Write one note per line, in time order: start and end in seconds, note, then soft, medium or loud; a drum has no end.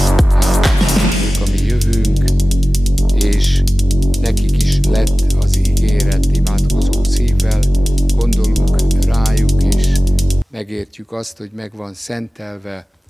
0.00 1.10 F#1 medium
0.07 closed hi-hat medium
0.07 shaker soft
0.19 kick loud
0.19 closed hi-hat medium
0.19 shaker soft
0.31 closed hi-hat soft
0.31 shaker soft
0.42 open hi-hat loud
0.42 shaker medium
0.54 closed hi-hat medium
0.54 shaker soft
0.65 kick loud
0.65 snare medium
0.65 clap loud
0.65 closed hi-hat medium
0.65 shaker soft
0.77 snare medium
0.77 closed hi-hat soft
0.77 shaker soft
0.89 open hi-hat loud
0.89 shaker medium
0.96 snare loud
0.96 closed hi-hat medium
1.01 shaker soft
1.12 2.95 F#1 medium
1.12 closed hi-hat soft
1.12 crash medium
1.23 closed hi-hat soft
1.35 closed hi-hat medium
1.47 closed hi-hat medium
1.58 closed hi-hat soft
1.70 closed hi-hat soft
1.81 closed hi-hat medium
1.93 closed hi-hat soft
2.05 closed hi-hat soft
2.16 closed hi-hat soft
2.28 closed hi-hat medium
2.40 closed hi-hat soft
2.51 closed hi-hat soft
2.63 closed hi-hat soft
2.75 closed hi-hat medium
2.86 closed hi-hat soft
2.98 4.82 F#1 medium
2.98 closed hi-hat soft
3.09 closed hi-hat soft
3.21 closed hi-hat medium
3.33 closed hi-hat soft
3.44 closed hi-hat soft
3.56 closed hi-hat soft
3.68 closed hi-hat medium
3.79 closed hi-hat soft
3.91 closed hi-hat soft
4.02 closed hi-hat soft
4.14 closed hi-hat medium
4.26 closed hi-hat soft
4.37 closed hi-hat soft
4.49 closed hi-hat soft
4.61 closed hi-hat medium
4.72 closed hi-hat soft
4.84 6.68 F#1 medium
4.84 closed hi-hat soft
4.96 closed hi-hat soft
5.07 closed hi-hat medium
5.19 closed hi-hat soft
5.30 closed hi-hat soft
5.42 closed hi-hat soft
5.54 closed hi-hat medium
5.65 closed hi-hat soft
5.77 closed hi-hat soft
5.89 closed hi-hat soft
6.00 closed hi-hat medium
6.12 closed hi-hat soft
6.23 closed hi-hat soft
6.35 closed hi-hat soft
6.47 closed hi-hat medium
6.58 closed hi-hat soft
6.70 8.54 F#1 medium
6.70 closed hi-hat soft
6.82 closed hi-hat soft
6.93 closed hi-hat medium
7.05 closed hi-hat soft
7.17 closed hi-hat soft
7.28 closed hi-hat soft
7.40 closed hi-hat medium
7.51 closed hi-hat soft
7.63 closed hi-hat soft
7.75 closed hi-hat soft
7.86 closed hi-hat medium
7.98 closed hi-hat soft
8.09 closed hi-hat soft
8.21 closed hi-hat soft
8.33 closed hi-hat medium
8.44 closed hi-hat soft
8.56 10.40 F#1 medium
8.56 closed hi-hat soft
8.68 closed hi-hat soft
8.79 closed hi-hat medium
8.91 closed hi-hat soft
9.03 closed hi-hat soft
9.14 closed hi-hat soft
9.26 closed hi-hat medium
9.37 closed hi-hat soft
9.49 closed hi-hat soft
9.61 closed hi-hat soft
9.72 closed hi-hat medium
9.84 closed hi-hat soft
9.96 closed hi-hat soft
10.07 closed hi-hat soft
10.19 closed hi-hat medium
10.30 closed hi-hat soft